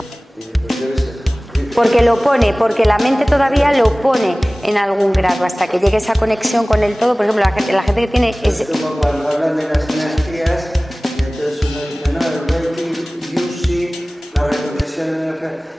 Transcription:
0.12 closed hi-hat
0.41 closed hi-hat
0.55 kick
0.69 snare, closed hi-hat
0.98 kick, closed hi-hat
1.26 kick, closed hi-hat
1.55 kick, closed hi-hat
1.71 snare
1.84 snare, closed hi-hat
1.99 kick
2.13 open hi-hat
2.42 kick, closed hi-hat
2.71 closed hi-hat
2.85 kick
2.99 snare, closed hi-hat
3.28 kick, closed hi-hat
3.56 kick, closed hi-hat
3.73 snare
3.85 kick, closed hi-hat
4.14 snare, closed hi-hat
4.43 kick, open hi-hat
4.71 closed hi-hat
5.00 closed hi-hat
5.15 kick
5.29 snare, closed hi-hat
5.58 snare, closed hi-hat
5.86 kick, closed hi-hat
6.02 snare
6.15 kick, closed hi-hat
6.44 snare, closed hi-hat
6.73 kick, open hi-hat
7.01 closed hi-hat
7.31 closed hi-hat
7.45 kick
7.59 snare, closed hi-hat
7.88 kick, closed hi-hat
8.16 kick, closed hi-hat
8.31 snare
8.44 kick, closed hi-hat
8.73 snare, closed hi-hat
9.02 kick, open hi-hat
9.31 closed hi-hat
9.60 closed hi-hat
9.75 kick
9.89 snare, closed hi-hat
10.18 kick, snare, closed hi-hat
10.46 kick, closed hi-hat
10.75 kick, closed hi-hat
10.90 snare
11.04 snare, closed hi-hat
11.19 kick
11.33 open hi-hat
11.62 kick, crash
11.77 closed hi-hat
11.91 closed hi-hat
12.05 kick, closed hi-hat
12.21 snare
12.34 closed hi-hat
12.49 kick, snare, closed hi-hat
12.63 closed hi-hat
12.78 closed hi-hat
12.93 snare, closed hi-hat
13.06 closed hi-hat
13.21 snare, closed hi-hat
13.37 snare
13.51 closed hi-hat
13.64 kick, closed hi-hat
13.79 closed hi-hat
13.93 closed hi-hat
14.08 closed hi-hat
14.22 closed hi-hat
14.36 kick, closed hi-hat
14.52 snare
14.66 closed hi-hat

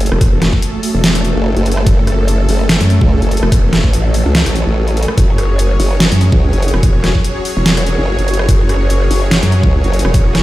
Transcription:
Already playing: F#3 A3 C#4 F#4 G#4 A4, sub drop
0.00 closed hi-hat
0.06 closed hi-hat
0.12 E1, cross-stick
0.21 kick, closed hi-hat
0.42 cross-stick, snare, closed hi-hat
0.53 kick
0.62 closed hi-hat
0.83 open hi-hat
0.94 E1
1.04 snare, closed hi-hat
1.15 cross-stick, closed hi-hat
1.25 closed hi-hat
1.36 F#1
1.57 F#1, closed hi-hat
1.66 closed hi-hat
1.72 closed hi-hat
1.77 cross-stick
1.87 F#1, kick, closed hi-hat
2.07 cross-stick, closed hi-hat
2.28 closed hi-hat
2.49 F#1, open hi-hat
2.69 snare, closed hi-hat
2.81 F#2, closed hi-hat
2.90 closed hi-hat
3.01 C#2, kick
3.22 F#1, closed hi-hat
3.31 closed hi-hat
3.37 closed hi-hat
3.43 E1, cross-stick
3.52 kick, closed hi-hat
3.73 cross-stick, snare, closed hi-hat
3.84 A1, kick
3.93 closed hi-hat
4.14 open hi-hat
4.25 C#2
4.35 snare, closed hi-hat
4.46 A1, cross-stick, closed hi-hat
4.56 closed hi-hat
4.67 A1
4.88 closed hi-hat
4.97 closed hi-hat
5.03 closed hi-hat
5.08 cross-stick
5.18 F#1 C#5, kick, closed hi-hat
5.38 cross-stick, closed hi-hat
5.47 C#5
5.59 closed hi-hat
5.80 F#1, open hi-hat
6.00 snare, closed hi-hat
6.12 F#2, closed hi-hat
6.21 closed hi-hat
6.32 C#2, kick
6.53 F#1, closed hi-hat
6.62 closed hi-hat
6.68 closed hi-hat
6.74 E1, cross-stick
6.83 kick, closed hi-hat
7.04 cross-stick, snare, closed hi-hat
7.15 kick
7.24 closed hi-hat
7.45 open hi-hat
7.57 E1
7.66 snare, closed hi-hat
7.77 cross-stick, closed hi-hat
7.87 closed hi-hat
7.98 F#1
8.19 F#1, closed hi-hat
8.28 closed hi-hat
8.34 closed hi-hat
8.39 cross-stick
8.49 F#1, kick, closed hi-hat
8.69 cross-stick, closed hi-hat
8.90 closed hi-hat
9.11 F#1, open hi-hat
9.31 snare, closed hi-hat
9.43 F#2, closed hi-hat
9.52 closed hi-hat
9.63 C#2, kick
9.84 F#1, closed hi-hat
9.93 closed hi-hat
9.99 closed hi-hat
10.05 E1, cross-stick
10.14 kick, closed hi-hat, noise sweep
10.35 cross-stick, snare, closed hi-hat

